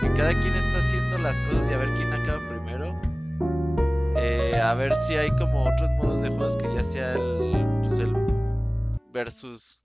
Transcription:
0.02 upright bass F1, upright piano G#3 B3 D#4 F4 G4, muted trumpet D#5
0.78 upright bass B1
1.17 muted trumpet C#5
1.51 upright bass A#1, upright piano F#3 A#3 D4 F4 G#4, muted trumpet D5
2.28 upright bass E2
3.03 upright bass D#2
3.40 upright piano F#3 C#4 F4
3.78 upright bass C#2, upright piano A#4
4.16 upright piano D#5
4.39 upright piano C#5
4.53 upright bass A#1, upright piano F5
4.90 upright piano D#5
5.28 upright bass B1
5.66 upright piano E5
6.02 upright bass A#1, upright piano G#3 C#4 E4
6.41 upright piano C#5
6.64 upright piano A#4
6.78 upright bass E2
7.15 upright piano B4
7.39 upright piano F#4
7.52 upright bass A1, upright piano G3 C#4 D#4 G4
7.91 upright piano F#4
8.14 upright piano G4
8.28 upright bass A1

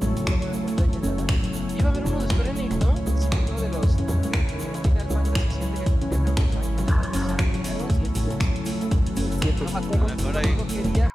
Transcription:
Already playing: analog synth pad F#3 C#4 E4 A4 C#5
0.01 fm bass A1, low conga, shaker
0.17 kalimba C#3, closed hi-hat, shaker
0.27 kalimba F#3, finger snap, kick, closed hi-hat, high conga, shaker
0.42 closed hi-hat
0.52 kalimba A3, shaker
0.67 kalimba A3, closed hi-hat, shaker
0.78 fm bass F#1, kalimba F#3, kick, closed hi-hat, shaker
0.93 closed hi-hat
1.03 fm bass F#1, kalimba C#4, shaker
1.18 kalimba C#3, closed hi-hat, shaker
1.29 finger snap, kick, closed hi-hat, low conga, shaker
1.44 kalimba F#3, closed hi-hat
1.54 kalimba B3, shaker
1.69 closed hi-hat, shaker
1.79 kalimba A3, kick, closed hi-hat, shaker
1.94 kalimba F#4, closed hi-hat
2.05 fm bass F#1, high conga, shaker
2.20 kalimba C#3, closed hi-hat, shaker
2.30 kalimba F#3, finger snap, kick, closed hi-hat, high conga, low conga, shaker
2.45 closed hi-hat
2.55 kalimba A3, shaker
2.71 fm bass E1, kalimba A3, closed hi-hat, high conga, shaker
2.81 fm bass C#2, kalimba C#3, analog synth pad G#3 B4, kick, closed hi-hat, shaker
2.96 closed hi-hat
3.07 fm bass C#2, kalimba G#3, shaker
3.22 kalimba G#3, closed hi-hat, shaker
3.32 finger snap, kick, closed hi-hat, low conga, shaker
3.47 kalimba C#3, closed hi-hat
3.57 kalimba F#3, shaker
3.73 closed hi-hat, shaker
3.83 fm bass F#2, kalimba E3, kick, closed hi-hat, shaker
3.98 kalimba C#4, closed hi-hat
4.08 fm bass E2, low conga, shaker
4.23 kalimba G#3, closed hi-hat, shaker
4.33 kalimba C#3, finger snap, kick, closed hi-hat, high conga, shaker
4.49 closed hi-hat
4.59 kalimba E3, shaker
4.74 kalimba E3, closed hi-hat, shaker
4.84 fm bass C#2, kalimba C#3, kick, closed hi-hat, shaker
5.00 closed hi-hat
5.10 fm bass C#2, kalimba G#3, shaker
5.25 kalimba G#3, closed hi-hat, shaker
5.35 finger snap, kick, closed hi-hat, low conga, shaker
5.50 kalimba C#3, closed hi-hat
5.61 kalimba F#3, shaker
5.76 closed hi-hat, shaker
5.86 kalimba E3, kick, closed hi-hat, shaker
6.02 kalimba C#4, closed hi-hat
6.12 fm bass C#2, high conga, shaker
6.27 kalimba G#3, closed hi-hat, shaker
6.37 fm bass G#1, kalimba C#4, finger snap, kick, closed hi-hat, high conga, low conga, shaker
6.52 kalimba G#3, closed hi-hat
6.63 kalimba E3, shaker
6.78 kalimba F#3, closed hi-hat, high conga, shaker
6.88 fm bass F#1, kalimba F#3, analog synth pad F#3 A4, kick, closed hi-hat, shaker
7.03 closed hi-hat
7.13 fm bass F#1, kalimba C#4, open hi-hat, shaker
7.28 kalimba C#3, closed hi-hat, shaker
7.39 kalimba F#4, finger snap, kick, closed hi-hat, low conga, shaker
7.54 kalimba F#3, closed hi-hat
7.64 kalimba B3, open hi-hat, shaker
7.79 closed hi-hat, shaker
7.90 fm bass B1, kalimba A3, kick, closed hi-hat, shaker
8.05 closed hi-hat
8.15 fm bass A1, open hi-hat, low conga, shaker
8.30 kalimba C#3, closed hi-hat, shaker
8.40 kalimba F#3, finger snap, kick, closed hi-hat, high conga, shaker
8.56 closed hi-hat
8.66 kalimba A3, open hi-hat, shaker
8.81 kalimba A3, closed hi-hat, shaker
8.91 fm bass F#1, kalimba F#3, analog synth pad B4, kick, closed hi-hat, shaker
9.06 closed hi-hat
9.16 fm bass F#1, kalimba C#4, open hi-hat, shaker
9.32 kalimba C#3, closed hi-hat, shaker
9.42 kalimba F#4, finger snap, kick, closed hi-hat, low conga, shaker
9.57 kalimba F#3, closed hi-hat
9.68 kalimba B3, open hi-hat, shaker
9.83 closed hi-hat, shaker
9.93 kalimba A3, kick, closed hi-hat, shaker
10.08 closed hi-hat
10.18 fm bass F#1, open hi-hat, high conga, shaker
10.34 kalimba C#3, closed hi-hat, shaker
10.44 kalimba F#3, finger snap, kick, closed hi-hat, high conga, low conga, shaker
10.59 closed hi-hat
10.69 kalimba A3, open hi-hat, shaker
10.84 fm bass E1, kalimba A3, closed hi-hat, high conga, shaker
10.95 fm bass C#2, kalimba C#3, analog synth pad G#3 C#4 E4 C#5, kick, closed hi-hat, shaker

